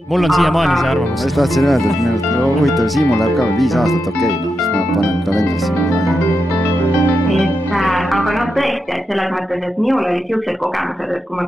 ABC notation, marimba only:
X:1
M:4/4
L:1/16
Q:1/4=102
K:F
V:1 name="Marimba"
z D A z3 A z3 F z C z F z | z D A z3 A z3 F z C z F z | z D c z3 c D z C G z C z G D | z D c z3 c D z C G z C z G D |]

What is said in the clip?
mul on siiamaani see arvamus. ma just tahtsin öelda, et huvitav, Siimul läheb ka veel viis aastat okei okay,, noh, siis ma panen kalendrisse mingi aja. et äh, aga noh, tõesti, et selles mõttes, et minul olid niisugused kogemused, et kui me